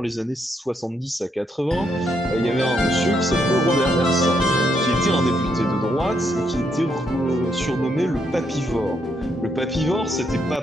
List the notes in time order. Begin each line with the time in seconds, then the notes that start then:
1.71 F2 C3 A3 A5 A6, concert bass drum, snare, crash
1.89 A3 F4 C5
2.06 A3 F4 C5 F5 F6, snare
2.25 C2, concert bass drum, snare
2.43 A3 F4 C5, snare
2.59 A3 F4 C5 G5 G6, snare
2.77 F2 F5 F6, concert bass drum, snare
2.95 A3 F4 C5
3.13 A3 F4 C5 E5 E6
3.31 C2 D5 D6, concert bass drum, snare
3.49 A3 F4 C5
3.67 A3 F4 C5 C6, snare
3.85 F2 F5 F6, concert bass drum, snare
4.03 A3 F4 C5 E5 E6
4.20 A3 F4 C5 D5 D6, snare
4.39 C2 C5 C6, concert bass drum, snare
4.57 A3 F4 C5, snare
4.75 A3 F4 C5 D5 D6, snare
4.93 F2 C5 C6, concert bass drum, snare
5.11 A3 F4 C5
5.28 A3 F4 C5
5.46 C2 A4, concert bass drum, snare
5.64 A3 F4 C5
5.81 A3 F4 A#4 C5, snare
5.99 F2 F4 C5, concert bass drum, snare, crash
6.17 A3 C4 A4
6.35 A3 C4 A4 E5
6.52 C2 D4 D5, concert bass drum, snare
6.71 A3 C4 A4, snare
6.88 A3 C4 A4 C5, snare
7.06 F2 C4 A4, concert bass drum, snare
7.25 A3 C4 A4 A#4
7.42 A3 C4 A4 C5, snare
7.60 C2 A3, concert bass drum, snare
7.78 A3 C4 A4
7.96 A3 C4 D4 A4, snare
8.14 E2 E4 G4, concert bass drum, snare
8.32 A#3 C4 G4
8.50 A#3 C4 D4 G4
8.68 E2 E4, concert bass drum, snare
8.85 A#3 C4 G4, snare
9.03 A#3 C4 G4, snare
9.21 E2 C4, concert bass drum, snare
9.39 A#3 C4 G4
9.57 A#3 C4 G4, snare
9.74 E2 A4, concert bass drum, snare
9.92 A#3 C4 G4
10.10 A#3 C4 G4 A#4, snare
10.28 F2 A3 C5, concert bass drum, snare, crash
10.46 A3 C4 F4